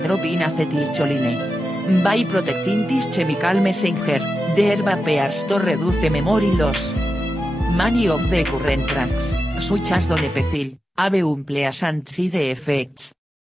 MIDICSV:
0, 0, Header, 1, 6, 480
1, 0, Start_track
1, 0, Key_signature, 0, "minor"
1, 0, Tempo, 428571
1, 837, Time_signature, 4, 2, 24, 8
1, 11810, End_track
2, 0, Start_track
2, 0, Title_t, "Violin section"
2, 0, Program_c, 0, 48
2, 114, Note_on_c, 0, 76, 81
2, 124, Note_on_c, 0, 88, 65
2, 323, Note_off_c, 0, 76, 0
2, 329, Note_off_c, 0, 88, 0
2, 356, Note_on_c, 0, 76, 77
2, 366, Note_on_c, 0, 88, 60
2, 564, Note_off_c, 0, 76, 0
2, 570, Note_off_c, 0, 88, 0
2, 597, Note_on_c, 0, 80, 70
2, 606, Note_on_c, 0, 68, 57
2, 805, Note_off_c, 0, 80, 0
2, 809, Note_off_c, 0, 68, 0
2, 834, Note_on_c, 0, 81, 87
2, 843, Note_on_c, 0, 69, 68
2, 1043, Note_off_c, 0, 81, 0
2, 1048, Note_off_c, 0, 69, 0
2, 1073, Note_on_c, 0, 77, 77
2, 1082, Note_on_c, 0, 89, 68
2, 1283, Note_off_c, 0, 77, 0
2, 1287, Note_off_c, 0, 89, 0
2, 1316, Note_on_c, 0, 76, 82
2, 1324, Note_on_c, 0, 88, 73
2, 1662, Note_off_c, 0, 76, 0
2, 1666, Note_off_c, 0, 88, 0
2, 1682, Note_on_c, 0, 74, 80
2, 1691, Note_on_c, 0, 86, 59
2, 1780, Note_off_c, 0, 74, 0
2, 1786, Note_off_c, 0, 86, 0
2, 1795, Note_on_c, 0, 72, 81
2, 1805, Note_on_c, 0, 84, 60
2, 2141, Note_off_c, 0, 72, 0
2, 2146, Note_off_c, 0, 84, 0
2, 2161, Note_on_c, 0, 76, 79
2, 2171, Note_on_c, 0, 88, 61
2, 2494, Note_off_c, 0, 76, 0
2, 2499, Note_off_c, 0, 88, 0
2, 2513, Note_on_c, 0, 74, 82
2, 2523, Note_on_c, 0, 86, 65
2, 2722, Note_off_c, 0, 74, 0
2, 2728, Note_off_c, 0, 86, 0
2, 2754, Note_on_c, 0, 76, 97
2, 2762, Note_on_c, 0, 88, 75
2, 2963, Note_off_c, 0, 76, 0
2, 2968, Note_off_c, 0, 88, 0
2, 2993, Note_on_c, 0, 77, 72
2, 3002, Note_on_c, 0, 89, 61
2, 3203, Note_off_c, 0, 77, 0
2, 3208, Note_off_c, 0, 89, 0
2, 3235, Note_on_c, 0, 68, 94
2, 3243, Note_on_c, 0, 80, 69
2, 3581, Note_off_c, 0, 68, 0
2, 3585, Note_off_c, 0, 80, 0
2, 3603, Note_on_c, 0, 69, 81
2, 3612, Note_on_c, 0, 81, 63
2, 3935, Note_off_c, 0, 69, 0
2, 3940, Note_off_c, 0, 81, 0
2, 3952, Note_on_c, 0, 71, 83
2, 3962, Note_on_c, 0, 83, 70
2, 4161, Note_off_c, 0, 71, 0
2, 4167, Note_off_c, 0, 83, 0
2, 4196, Note_on_c, 0, 71, 76
2, 4205, Note_on_c, 0, 83, 61
2, 4404, Note_off_c, 0, 71, 0
2, 4409, Note_off_c, 0, 83, 0
2, 4437, Note_on_c, 0, 74, 77
2, 4446, Note_on_c, 0, 86, 63
2, 4645, Note_off_c, 0, 74, 0
2, 4650, Note_off_c, 0, 86, 0
2, 4674, Note_on_c, 0, 76, 97
2, 4683, Note_on_c, 0, 88, 65
2, 4883, Note_off_c, 0, 76, 0
2, 4888, Note_off_c, 0, 88, 0
2, 4915, Note_on_c, 0, 72, 88
2, 4924, Note_on_c, 0, 84, 67
2, 5123, Note_off_c, 0, 72, 0
2, 5129, Note_off_c, 0, 84, 0
2, 5154, Note_on_c, 0, 71, 76
2, 5163, Note_on_c, 0, 83, 65
2, 5500, Note_off_c, 0, 71, 0
2, 5505, Note_off_c, 0, 83, 0
2, 5522, Note_on_c, 0, 69, 73
2, 5531, Note_on_c, 0, 81, 62
2, 5620, Note_off_c, 0, 69, 0
2, 5625, Note_off_c, 0, 81, 0
2, 5634, Note_on_c, 0, 68, 84
2, 5643, Note_on_c, 0, 80, 70
2, 5980, Note_off_c, 0, 68, 0
2, 5985, Note_off_c, 0, 80, 0
2, 6001, Note_on_c, 0, 71, 73
2, 6008, Note_on_c, 0, 83, 59
2, 6559, Note_off_c, 0, 71, 0
2, 6563, Note_off_c, 0, 83, 0
2, 6595, Note_on_c, 0, 69, 96
2, 6603, Note_on_c, 0, 81, 80
2, 6803, Note_off_c, 0, 69, 0
2, 6808, Note_off_c, 0, 81, 0
2, 6834, Note_on_c, 0, 71, 77
2, 6843, Note_on_c, 0, 83, 64
2, 7043, Note_off_c, 0, 71, 0
2, 7048, Note_off_c, 0, 83, 0
2, 7076, Note_on_c, 0, 72, 88
2, 7085, Note_on_c, 0, 84, 65
2, 7421, Note_off_c, 0, 72, 0
2, 7426, Note_off_c, 0, 84, 0
2, 7443, Note_on_c, 0, 74, 78
2, 7452, Note_on_c, 0, 86, 63
2, 7775, Note_off_c, 0, 74, 0
2, 7780, Note_off_c, 0, 86, 0
2, 7797, Note_on_c, 0, 76, 84
2, 7806, Note_on_c, 0, 88, 68
2, 8005, Note_off_c, 0, 76, 0
2, 8010, Note_off_c, 0, 88, 0
2, 8037, Note_on_c, 0, 76, 80
2, 8046, Note_on_c, 0, 88, 62
2, 8245, Note_off_c, 0, 76, 0
2, 8250, Note_off_c, 0, 88, 0
2, 8280, Note_on_c, 0, 80, 75
2, 8289, Note_on_c, 0, 68, 60
2, 8486, Note_off_c, 0, 80, 0
2, 8491, Note_off_c, 0, 68, 0
2, 8517, Note_on_c, 0, 81, 88
2, 8527, Note_on_c, 0, 69, 68
2, 8725, Note_off_c, 0, 81, 0
2, 8730, Note_off_c, 0, 69, 0
2, 8757, Note_on_c, 0, 77, 82
2, 8766, Note_on_c, 0, 89, 72
2, 8964, Note_off_c, 0, 77, 0
2, 8970, Note_off_c, 0, 89, 0
2, 8998, Note_on_c, 0, 76, 84
2, 9007, Note_on_c, 0, 88, 75
2, 9342, Note_off_c, 0, 76, 0
2, 9347, Note_off_c, 0, 88, 0
2, 9365, Note_on_c, 0, 74, 81
2, 9373, Note_on_c, 0, 86, 60
2, 9462, Note_off_c, 0, 74, 0
2, 9467, Note_off_c, 0, 86, 0
2, 9478, Note_on_c, 0, 72, 82
2, 9488, Note_on_c, 0, 84, 63
2, 9823, Note_off_c, 0, 72, 0
2, 9828, Note_off_c, 0, 84, 0
2, 9843, Note_on_c, 0, 76, 80
2, 9852, Note_on_c, 0, 88, 61
2, 10175, Note_off_c, 0, 76, 0
2, 10180, Note_off_c, 0, 88, 0
2, 10196, Note_on_c, 0, 74, 85
2, 10205, Note_on_c, 0, 86, 68
2, 10404, Note_off_c, 0, 74, 0
2, 10409, Note_off_c, 0, 86, 0
2, 10437, Note_on_c, 0, 76, 99
2, 10445, Note_on_c, 0, 88, 79
2, 10644, Note_off_c, 0, 76, 0
2, 10649, Note_off_c, 0, 88, 0
2, 10676, Note_on_c, 0, 77, 75
2, 10685, Note_on_c, 0, 89, 62
2, 10884, Note_off_c, 0, 77, 0
2, 10889, Note_off_c, 0, 89, 0
2, 10916, Note_on_c, 0, 68, 96
2, 10924, Note_on_c, 0, 80, 74
2, 11261, Note_off_c, 0, 68, 0
2, 11266, Note_off_c, 0, 80, 0
2, 11282, Note_on_c, 0, 69, 83
2, 11291, Note_on_c, 0, 81, 63
2, 11614, Note_off_c, 0, 69, 0
2, 11619, Note_off_c, 0, 81, 0
2, 11632, Note_on_c, 0, 71, 84
2, 11641, Note_on_c, 0, 83, 73
2, 11810, Note_off_c, 0, 71, 0
2, 11810, Note_off_c, 0, 83, 0
2, 11810, End_track
3, 0, Start_track
3, 0, Title_t, "Pan flute"
3, 0, Program_c, 1, 75
3, 118, Note_on_c, 1, 76, 78
3, 345, Note_off_c, 1, 76, 0
3, 834, Note_on_c, 1, 74, 111
3, 1512, Note_off_c, 1, 74, 0
3, 1556, Note_on_c, 1, 72, 84
3, 1785, Note_off_c, 1, 72, 0
3, 1800, Note_on_c, 1, 76, 74
3, 2026, Note_off_c, 1, 76, 0
3, 2035, Note_on_c, 1, 74, 82
3, 2264, Note_off_c, 1, 74, 0
3, 2757, Note_on_c, 1, 71, 108
3, 3434, Note_off_c, 1, 71, 0
3, 3477, Note_on_c, 1, 72, 79
3, 3705, Note_off_c, 1, 72, 0
3, 3717, Note_on_c, 1, 74, 81
3, 3945, Note_off_c, 1, 74, 0
3, 3952, Note_on_c, 1, 77, 85
3, 4182, Note_off_c, 1, 77, 0
3, 4676, Note_on_c, 1, 76, 98
3, 5353, Note_off_c, 1, 76, 0
3, 5396, Note_on_c, 1, 74, 72
3, 5624, Note_off_c, 1, 74, 0
3, 5635, Note_on_c, 1, 76, 82
3, 5864, Note_off_c, 1, 76, 0
3, 5874, Note_on_c, 1, 74, 85
3, 6103, Note_off_c, 1, 74, 0
3, 11810, End_track
4, 0, Start_track
4, 0, Title_t, "Clean electric guitar"
4, 0, Program_c, 2, 27
4, 0, Note_on_c, 2, 45, 90
4, 0, Note_on_c, 2, 48, 77
4, 0, Note_on_c, 2, 52, 84
4, 0, Note_on_c, 2, 57, 78
4, 0, Note_on_c, 2, 60, 98
4, 117, Note_off_c, 2, 45, 0
4, 343, Note_off_c, 2, 52, 0
4, 357, Note_off_c, 2, 48, 0
4, 357, Note_on_c, 2, 52, 85
4, 597, Note_on_c, 2, 48, 80
4, 837, Note_off_c, 2, 57, 0
4, 837, Note_on_c, 2, 45, 88
4, 1063, Note_off_c, 2, 48, 0
4, 1076, Note_on_c, 2, 48, 80
4, 1077, Note_off_c, 2, 60, 0
4, 1304, Note_off_c, 2, 52, 0
4, 1318, Note_on_c, 2, 52, 90
4, 1557, Note_on_c, 2, 57, 77
4, 1797, Note_on_c, 2, 60, 98
4, 2037, Note_off_c, 2, 45, 0
4, 2263, Note_off_c, 2, 52, 0
4, 2276, Note_on_c, 2, 52, 89
4, 2277, Note_off_c, 2, 48, 0
4, 2515, Note_on_c, 2, 48, 78
4, 2752, Note_off_c, 2, 48, 0
4, 2756, Note_off_c, 2, 52, 0
4, 2756, Note_on_c, 2, 47, 94
4, 2757, Note_off_c, 2, 57, 0
4, 2757, Note_off_c, 2, 60, 0
4, 2996, Note_on_c, 2, 52, 81
4, 3476, Note_on_c, 2, 59, 81
4, 3715, Note_on_c, 2, 71, 95
4, 3957, Note_off_c, 2, 47, 0
4, 4190, Note_off_c, 2, 52, 0
4, 4195, Note_on_c, 2, 56, 88
4, 4437, Note_on_c, 2, 52, 83
4, 4676, Note_off_c, 2, 59, 0
4, 4677, Note_on_c, 2, 47, 84
4, 4903, Note_off_c, 2, 52, 0
4, 4916, Note_off_c, 2, 71, 0
4, 4917, Note_on_c, 2, 52, 77
4, 5143, Note_off_c, 2, 56, 0
4, 5157, Note_on_c, 2, 56, 78
4, 5397, Note_on_c, 2, 59, 80
4, 5637, Note_on_c, 2, 71, 99
4, 5877, Note_off_c, 2, 47, 0
4, 6104, Note_off_c, 2, 56, 0
4, 6117, Note_off_c, 2, 52, 0
4, 6117, Note_on_c, 2, 56, 85
4, 6359, Note_on_c, 2, 52, 74
4, 6593, Note_off_c, 2, 52, 0
4, 6597, Note_off_c, 2, 56, 0
4, 6597, Note_off_c, 2, 59, 0
4, 6597, Note_off_c, 2, 71, 0
4, 6597, Note_on_c, 2, 45, 95
4, 6836, Note_on_c, 2, 48, 76
4, 7076, Note_on_c, 2, 52, 90
4, 7316, Note_on_c, 2, 57, 83
4, 7557, Note_on_c, 2, 60, 102
4, 7797, Note_off_c, 2, 45, 0
4, 8023, Note_off_c, 2, 52, 0
4, 8036, Note_on_c, 2, 52, 90
4, 8037, Note_off_c, 2, 48, 0
4, 8276, Note_on_c, 2, 48, 87
4, 8516, Note_off_c, 2, 57, 0
4, 8517, Note_on_c, 2, 45, 90
4, 8745, Note_off_c, 2, 48, 0
4, 8757, Note_off_c, 2, 60, 0
4, 8758, Note_on_c, 2, 48, 82
4, 8984, Note_off_c, 2, 52, 0
4, 8998, Note_on_c, 2, 52, 92
4, 9237, Note_on_c, 2, 57, 79
4, 9476, Note_on_c, 2, 60, 97
4, 9717, Note_off_c, 2, 45, 0
4, 9944, Note_off_c, 2, 52, 0
4, 9957, Note_off_c, 2, 48, 0
4, 9957, Note_on_c, 2, 52, 91
4, 10197, Note_on_c, 2, 48, 82
4, 10432, Note_off_c, 2, 48, 0
4, 10436, Note_off_c, 2, 60, 0
4, 10436, Note_on_c, 2, 47, 94
4, 10437, Note_off_c, 2, 52, 0
4, 10437, Note_off_c, 2, 57, 0
4, 10676, Note_on_c, 2, 52, 86
4, 11156, Note_on_c, 2, 59, 84
4, 11396, Note_on_c, 2, 71, 97
4, 11636, Note_off_c, 2, 47, 0
4, 11810, Note_off_c, 2, 52, 0
4, 11810, Note_off_c, 2, 59, 0
4, 11810, Note_off_c, 2, 71, 0
4, 11810, End_track
5, 0, Start_track
5, 0, Title_t, "808-style bass"
5, 0, Program_c, 3, 38
5, 6597, Note_on_c, 3, 33, 103
5, 6964, Note_on_c, 3, 32, 98
5, 6981, Note_off_c, 3, 33, 0
5, 7141, Note_on_c, 3, 33, 101
5, 7158, Note_off_c, 3, 32, 0
5, 7308, Note_off_c, 3, 33, 0
5, 7317, Note_on_c, 3, 33, 107
5, 7685, Note_on_c, 3, 45, 94
5, 7702, Note_off_c, 3, 33, 0
5, 7792, Note_off_c, 3, 45, 0
5, 7798, Note_on_c, 3, 33, 107
5, 8488, Note_off_c, 3, 33, 0
5, 8516, Note_on_c, 3, 33, 114
5, 9208, Note_off_c, 3, 33, 0
5, 9236, Note_on_c, 3, 33, 101
5, 9697, Note_off_c, 3, 33, 0
5, 9717, Note_on_c, 3, 33, 105
5, 10178, Note_off_c, 3, 33, 0
5, 10197, Note_on_c, 3, 33, 105
5, 10427, Note_off_c, 3, 33, 0
5, 10437, Note_on_c, 3, 33, 108
5, 10917, Note_on_c, 3, 36, 101
5, 10934, Note_off_c, 3, 33, 0
5, 11044, Note_on_c, 3, 33, 97
5, 11061, Note_off_c, 3, 36, 0
5, 11151, Note_off_c, 3, 33, 0
5, 11157, Note_on_c, 3, 40, 107
5, 11524, Note_on_c, 3, 45, 97
5, 11541, Note_off_c, 3, 40, 0
5, 11631, Note_off_c, 3, 45, 0
5, 11637, Note_on_c, 3, 40, 105
5, 11810, Note_off_c, 3, 40, 0
5, 11810, End_track
6, 0, Start_track
6, 0, Title_t, "Drums"
6, 7556, Note_on_c, 9, 39, 119
6, 7668, Note_off_c, 9, 39, 0
6, 9477, Note_on_c, 9, 39, 75
6, 9589, Note_off_c, 9, 39, 0
6, 9717, Note_on_c, 9, 37, 104
6, 9829, Note_off_c, 9, 37, 0
6, 9957, Note_on_c, 9, 39, 114
6, 10069, Note_off_c, 9, 39, 0
6, 11397, Note_on_c, 9, 39, 121
6, 11509, Note_off_c, 9, 39, 0
6, 11810, End_track
0, 0, End_of_file